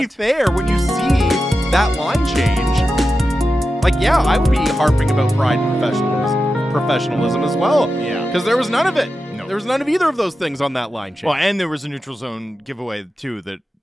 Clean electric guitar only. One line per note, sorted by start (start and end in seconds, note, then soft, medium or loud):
0.47 0.86 F4 loud
0.89 1.18 F#4 medium
1.20 1.50 G#4 medium
1.52 1.71 A#4 medium
1.72 1.92 F#4 medium
2.15 2.54 F4 loud
2.57 2.86 F#4 medium
2.89 3.18 G#4 medium
3.19 3.39 A#4 medium
3.41 3.80 F4 medium
3.82 4.22 F4 loud
4.24 4.54 F#4 medium
4.56 4.86 G#4 medium
4.87 5.07 A#4 medium
5.08 5.28 F#4 medium
5.50 5.90 F4 loud
5.92 6.22 F#4 medium
6.24 6.53 G#4 medium
6.55 6.74 A#4 medium
6.77 7.16 F4 medium
7.18 8.40 F4 medium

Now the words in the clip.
be fair, when you see that line change, like yeah, I would be harping about pride and professionalism professionalism as well. Yeah. Because there was none of it. No. There was none of either of those things on that line change. Well, and there was a neutral zone giveaway too that